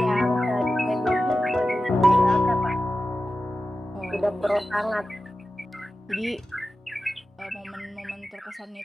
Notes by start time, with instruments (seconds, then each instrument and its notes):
Already playing: felt piano B2 F#3, music box B5
0.20 felt piano B3
0.62 felt piano D#4
1.07 felt piano F#4 F#5
1.30 felt piano D#5
1.54 felt piano B4
1.89 felt piano B1
1.95 felt piano F#2
2.00 felt piano F#3, music box B5
2.07 felt piano D#4
2.12 felt piano B4
2.18 felt piano C#5